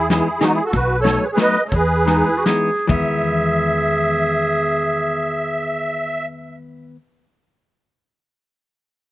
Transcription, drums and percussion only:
0.10 snare medium
0.10 closed hi-hat soft
0.41 snare medium
0.41 closed hi-hat medium
0.73 kick medium
0.73 closed hi-hat soft
1.06 snare medium
1.06 closed hi-hat medium
1.38 snare medium
1.38 closed hi-hat soft
1.72 kick medium
1.72 closed hi-hat soft
2.07 snare medium
2.07 closed hi-hat soft
2.46 snare medium
2.46 closed hi-hat soft
2.89 kick medium
2.89 floor tom medium

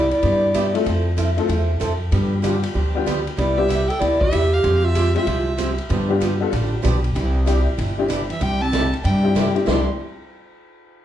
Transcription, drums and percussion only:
0.11 ride soft
0.23 kick soft
0.23 ride medium
0.54 kick soft
0.54 hi-hat pedal medium
0.54 ride medium
0.75 ride medium
0.86 kick soft
0.86 ride medium
1.18 kick soft
1.18 hi-hat pedal medium
1.18 ride medium
1.38 ride soft
1.49 kick soft
1.49 ride medium
1.81 kick soft
1.81 hi-hat pedal medium
1.81 ride medium
2.12 kick soft
2.12 ride medium
2.44 kick soft
2.44 hi-hat pedal medium
2.44 ride medium
2.63 ride medium
2.75 kick soft
3.07 kick soft
3.07 hi-hat pedal medium
3.07 ride medium
3.27 ride soft
3.38 kick soft
3.38 ride medium
3.70 kick soft
3.70 hi-hat pedal medium
3.70 ride medium
3.90 ride medium
4.01 kick soft
4.01 ride medium
4.21 kick medium
4.32 kick soft
4.32 hi-hat pedal medium
4.32 ride medium
4.64 kick soft
4.64 ride medium
4.95 kick soft
4.95 hi-hat pedal medium
4.95 ride medium
5.16 ride soft
5.27 kick soft
5.27 ride medium
5.58 kick soft
5.58 hi-hat pedal medium
5.58 ride medium
5.78 ride soft
5.90 kick soft
5.90 ride medium
6.21 kick soft
6.21 hi-hat pedal medium
6.21 ride medium
6.53 kick soft
6.53 ride medium
6.84 kick soft
6.84 hi-hat pedal medium
6.84 ride medium
7.04 ride soft
7.16 kick soft
7.16 ride medium
7.47 kick soft
7.47 hi-hat pedal medium
7.47 ride medium
7.78 kick soft
7.78 ride medium
8.10 kick soft
8.10 hi-hat pedal medium
8.10 ride medium
8.30 ride soft
8.41 kick soft
8.41 ride medium
8.73 kick soft
8.73 snare medium
8.73 hi-hat pedal medium
8.73 ride medium
8.93 ride soft
9.04 kick soft
9.04 ride medium
9.36 kick soft
9.36 snare medium
9.36 hi-hat pedal medium
9.36 ride medium
9.56 ride soft
9.67 snare medium

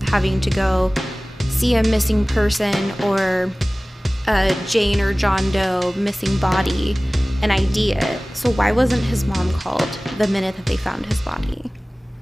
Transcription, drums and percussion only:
0.07 kick loud
0.07 ride medium
0.51 kick medium
0.51 ride medium
0.96 snare loud
0.96 ride medium
1.40 kick medium
1.40 ride medium
1.84 ride medium
2.29 ride medium
2.55 ride soft
2.73 snare loud
2.73 ride medium
2.99 snare soft
3.18 ride medium
3.61 kick loud
3.61 ride medium
4.05 kick medium
4.05 ride medium
4.49 snare loud
4.49 ride medium
4.93 kick medium
4.93 ride medium
5.38 ride medium
5.63 ride soft
5.82 ride medium
6.07 ride soft
6.26 ride medium
6.52 snare loud
6.70 ride medium
6.96 ride soft
7.13 kick loud
7.13 ride medium
7.57 kick medium
7.57 ride medium
8.01 snare loud
8.01 ride medium
8.45 kick medium
8.45 ride medium
8.90 ride medium
9.35 ride medium
9.61 ride soft
9.79 snare loud
9.79 ride medium
10.06 snare soft
10.23 ride medium
10.67 kick loud
10.67 ride medium
11.11 kick medium
11.11 ride medium

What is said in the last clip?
having to go see a missing person or a Jane or John Doe missing body and idea. So why wasn't his mom called the minute that they found his body?